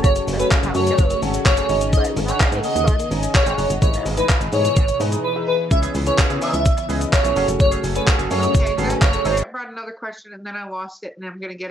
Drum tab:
HH |-xox-xox-xox-xox|-xox-xox-xox-xox|-xox-xox-xox----|-xox-xox-xox-xox|
SH |xxxxxxxxxxxxxxxx|xxxxxxxxxxxxxxxx|xxxxxxxxxxxx----|xxxxxxxxxxxxxxxx|
CP |----x-------x---|----x-------x---|----x-----------|----x-------x---|
BD |o---o---o---o---|o---o---o---o---|o---o---o-------|o---o---o---o---|

HH |-xox-xox-xox-xox|
SH |xxxxxxxxxxxxxxxx|
CP |----x-------x---|
BD |o---o---o---o---|